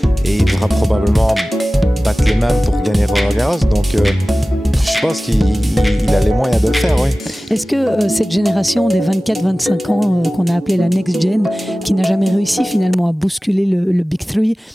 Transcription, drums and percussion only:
0.03 kick
0.17 closed hi-hat
0.26 open hi-hat
0.40 kick, closed hi-hat
0.48 clap
0.62 closed hi-hat
0.71 open hi-hat
0.84 kick, closed hi-hat
1.07 closed hi-hat
1.15 kick, cross-stick, open hi-hat
1.29 closed hi-hat
1.38 clap
1.52 closed hi-hat
1.60 open hi-hat
1.74 closed hi-hat
1.83 kick
1.96 closed hi-hat
2.05 open hi-hat
2.19 kick, closed hi-hat
2.27 clap
2.41 closed hi-hat
2.50 open hi-hat
2.64 kick, closed hi-hat
2.86 cross-stick, closed hi-hat
2.94 kick, cross-stick, open hi-hat
3.08 closed hi-hat
3.17 clap
3.31 closed hi-hat
3.39 open hi-hat
3.53 closed hi-hat
3.62 kick
3.75 closed hi-hat
3.84 open hi-hat
3.98 kick, closed hi-hat
4.06 clap
4.20 closed hi-hat
4.29 open hi-hat
4.43 kick, closed hi-hat
4.65 closed hi-hat
4.74 kick, cross-stick, open hi-hat
4.87 closed hi-hat
4.96 clap
5.10 closed hi-hat
5.18 open hi-hat
5.32 closed hi-hat
5.41 kick
5.55 closed hi-hat
5.63 open hi-hat
5.77 kick, closed hi-hat
5.86 clap
5.99 closed hi-hat
6.08 open hi-hat
6.22 kick, cross-stick, closed hi-hat
6.44 cross-stick, closed hi-hat
6.53 kick, cross-stick, open hi-hat
6.67 closed hi-hat
6.75 clap
6.89 kick, closed hi-hat
6.97 open hi-hat
7.11 closed hi-hat
7.20 crash
7.34 closed hi-hat
7.56 closed hi-hat
8.01 closed hi-hat
8.23 closed hi-hat
8.46 closed hi-hat
8.68 closed hi-hat
8.90 closed hi-hat
9.13 closed hi-hat
9.35 closed hi-hat
9.80 closed hi-hat
10.02 closed hi-hat
10.25 closed hi-hat
10.47 closed hi-hat
10.69 closed hi-hat
10.92 closed hi-hat
11.14 closed hi-hat
11.59 closed hi-hat
11.81 closed hi-hat
12.04 closed hi-hat
12.26 closed hi-hat
12.49 closed hi-hat
12.71 closed hi-hat

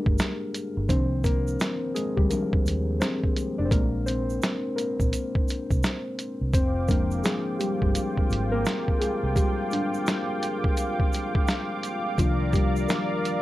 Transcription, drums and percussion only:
0.06 kick
0.18 snare, closed hi-hat, shaker
0.54 closed hi-hat, shaker
0.89 kick, closed hi-hat, shaker
1.24 kick, closed hi-hat, shaker
1.47 shaker
1.60 snare, closed hi-hat, shaker
1.96 closed hi-hat, shaker
2.18 kick
2.31 closed hi-hat, shaker
2.53 kick
2.66 closed hi-hat, shaker
3.01 snare, closed hi-hat, shaker
3.24 kick
3.36 closed hi-hat, shaker
3.71 kick, closed hi-hat, shaker
4.07 closed hi-hat, shaker
4.30 shaker
4.42 snare, closed hi-hat, shaker
4.78 closed hi-hat, shaker
5.00 kick, shaker
5.13 closed hi-hat, shaker
5.35 kick
5.48 closed hi-hat, shaker
5.71 kick, shaker
5.83 snare, closed hi-hat, shaker
6.19 closed hi-hat, shaker
6.53 kick, closed hi-hat, shaker
6.88 kick, closed hi-hat, shaker
7.11 shaker
7.24 snare, closed hi-hat, shaker
7.60 closed hi-hat, shaker
7.82 kick
7.95 closed hi-hat, shaker
8.17 kick
8.30 closed hi-hat, shaker
8.65 snare, closed hi-hat, shaker
8.88 kick
9.02 closed hi-hat, shaker
9.36 kick, closed hi-hat, shaker
9.71 closed hi-hat, shaker
9.94 shaker
10.06 snare, closed hi-hat, shaker
10.42 closed hi-hat, shaker
10.64 kick
10.77 closed hi-hat, shaker
11.00 kick
11.13 closed hi-hat, shaker
11.35 kick
11.47 snare, closed hi-hat, shaker
11.83 closed hi-hat, shaker
12.18 kick, closed hi-hat, shaker
12.53 kick, closed hi-hat, shaker
12.76 shaker
12.89 snare, closed hi-hat, shaker
13.25 closed hi-hat, shaker

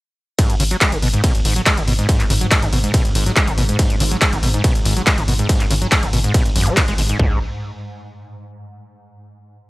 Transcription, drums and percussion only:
0.39 kick, closed hi-hat, ride
0.50 closed hi-hat
0.60 open hi-hat
0.71 closed hi-hat
0.81 kick, clap, closed hi-hat, ride
0.92 closed hi-hat
1.02 open hi-hat
1.14 closed hi-hat
1.24 kick, closed hi-hat, ride
1.35 closed hi-hat
1.45 open hi-hat
1.56 closed hi-hat
1.66 kick, clap, closed hi-hat, ride
1.77 closed hi-hat
1.88 open hi-hat
1.99 closed hi-hat
2.09 kick, closed hi-hat, ride
2.20 clap, closed hi-hat
2.30 open hi-hat
2.41 closed hi-hat
2.51 kick, clap, closed hi-hat, ride
2.63 closed hi-hat
2.73 open hi-hat
2.84 closed hi-hat
2.94 kick, closed hi-hat, ride
3.05 closed hi-hat
3.15 open hi-hat
3.26 closed hi-hat
3.36 kick, clap, closed hi-hat, ride
3.48 closed hi-hat
3.58 open hi-hat
3.69 closed hi-hat
3.79 kick, closed hi-hat, ride
3.90 closed hi-hat
4.00 open hi-hat
4.11 closed hi-hat
4.22 kick, clap, closed hi-hat, ride
4.33 closed hi-hat
4.43 open hi-hat
4.54 closed hi-hat
4.64 kick, closed hi-hat, ride
4.75 closed hi-hat
4.85 open hi-hat
4.97 closed hi-hat
5.07 kick, clap, closed hi-hat, ride
5.18 closed hi-hat
5.28 open hi-hat
5.39 closed hi-hat
5.49 kick, closed hi-hat, ride
5.60 clap, closed hi-hat
5.71 open hi-hat
5.82 closed hi-hat
5.92 kick, clap, closed hi-hat, ride
6.03 closed hi-hat
6.13 open hi-hat
6.24 closed hi-hat
6.34 kick, closed hi-hat, ride
6.46 closed hi-hat
6.56 open hi-hat
6.67 closed hi-hat
6.77 kick, clap, closed hi-hat, ride
6.88 closed hi-hat
6.98 open hi-hat
7.09 closed hi-hat
7.19 kick, floor tom

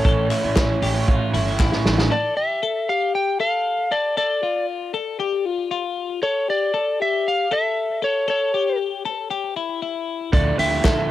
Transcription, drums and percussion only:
0.05 kick, closed hi-hat
0.31 clap, open hi-hat
0.56 kick, snare, clap, closed hi-hat
0.82 open hi-hat
1.08 kick, closed hi-hat
1.34 open hi-hat
1.60 kick, snare, clap
1.72 snare
1.86 snare
1.98 snare
10.33 kick, closed hi-hat
10.59 open hi-hat
10.84 kick, snare, clap, closed hi-hat

